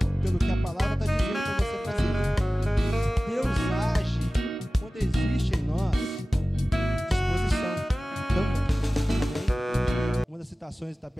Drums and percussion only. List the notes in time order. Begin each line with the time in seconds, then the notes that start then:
0.01 kick, closed hi-hat
0.27 closed hi-hat
0.41 kick, closed hi-hat
0.66 closed hi-hat
0.80 kick, cross-stick, closed hi-hat
1.06 closed hi-hat
1.19 kick, closed hi-hat
1.45 closed hi-hat
1.59 kick, closed hi-hat
1.85 closed hi-hat
1.98 kick, closed hi-hat
2.24 closed hi-hat
2.37 kick, cross-stick, closed hi-hat
2.62 closed hi-hat
2.77 kick, open hi-hat
3.03 closed hi-hat
3.17 kick, closed hi-hat
3.42 closed hi-hat
3.56 kick, closed hi-hat
3.82 closed hi-hat
3.95 kick, cross-stick, closed hi-hat
4.21 closed hi-hat
4.35 kick, closed hi-hat
4.61 closed hi-hat
4.75 kick, closed hi-hat
5.01 closed hi-hat
5.14 kick, closed hi-hat
5.40 closed hi-hat
5.53 kick, cross-stick, closed hi-hat
5.78 closed hi-hat
5.93 kick, open hi-hat
6.18 closed hi-hat
6.33 kick, closed hi-hat
6.59 closed hi-hat
6.72 kick, closed hi-hat
6.98 closed hi-hat
7.11 kick, cross-stick, closed hi-hat
7.37 closed hi-hat
7.50 kick, closed hi-hat
7.77 closed hi-hat
7.90 kick, closed hi-hat
8.16 closed hi-hat
8.30 kick, closed hi-hat
8.55 closed hi-hat
8.69 kick, snare
8.83 snare
8.96 snare
9.09 snare
9.22 snare
9.35 snare
9.48 kick, closed hi-hat
9.74 closed hi-hat
9.88 kick, closed hi-hat
10.14 closed hi-hat